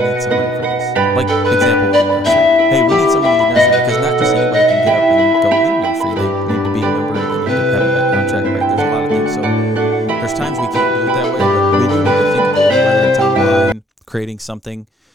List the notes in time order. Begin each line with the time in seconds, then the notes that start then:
Already playing: B2 B4
0.00 B4 D#5 F#5
0.15 D#5 F#5
0.30 B3 D#4 F#4 B4 D#5 F#5
0.63 B4 D#5 F#5
0.79 D#5 F#5
0.95 G2 G4 B4 D5 G5 B5
1.28 A4 B4 D5 G5 B5
1.44 B4 D5 B5
1.61 B3 D4 G4 B4 D5 G5 B5
1.92 B4 D5 G5 B5
2.09 B4 D5 B5
2.25 E2 E4 G4 E5 G5 B5
2.59 E4 E5 G5 B5
2.75 E4 E5 B5
2.88 G3 B3 E4 G4 E5 G5 B5
3.21 E4 E5 G5 B5
3.40 E4 E5 B5
3.54 B2 B4 D#5 F#5
3.72 B4
3.88 A4 B4 D#5 F#5
4.05 D#5 F#5
4.20 F#3 B3 D#4 B4 D#5 F#5
4.36 B4
4.52 B4 D#5 F#5
4.68 D#5 E5 F#5
4.86 E3 E4 G4 E5 G5 B5
5.18 E4 E5 G5 B5
5.34 E4 E5 B5
5.51 B3 E4 G4 E5 G5 B5
5.83 E4 E5 G5 B5
6.00 E4 E5 B5
6.09 A4
6.16 G2 G4 B4 D5 G5 B5
6.48 G3 B3 D4 B4 D5 G5 B5
6.65 B4 D5 B5
6.81 D3 G4 B4 D5 G5 B5
7.14 G3 B3 D4 A4 B4 D5 G5 B5
7.29 B4 D5 B5
7.46 C3 E4 G4 B4 E5 G5
7.79 G3 C4 E4 C5 E5 G5
7.96 E4 C5 G5
8.12 G2 E4 G4 E5 G5
8.43 G3 C4 E4 C5 E5 G5
8.61 E4 C5 G5
8.78 D3 A4 D5 F#5
9.09 A3 D4 F#4 A4 D5 F#5
9.26 D5 F#5
9.43 A2 A4 D5 F#5
9.75 A3 D4 F#4 A4 D5 F#5
9.92 D5 F#5
10.09 E3 E4 G4 E5 G5 B5
10.41 B3 E4 G4 E5 G5 B5
10.58 E4 E5 B5
10.73 B2 E4 G4 B4 E5 G5 B5
11.06 B3 E4 G4 E5 G5 B5
11.23 E4 A4 E5 B5
11.38 G2 G4 B4 D5 G5 B5
11.71 G3 B3 D4 B4 D5 G5 B5
11.88 A4 B4 D5 B5
12.04 D3 G4 B4 D5 G5 B5
12.37 G3 B3 D4 B4 D5 G5 B5
12.54 B4 D5 B5
12.70 C3 E4 G4 C5 E5 G5
13.02 G3 C4 E4 C5 E5 G5
13.19 E4 G4 C5 G5
13.35 G2 E4 G4 B4 E5 G5
13.67 G3 C4 E4 C5 E5 G5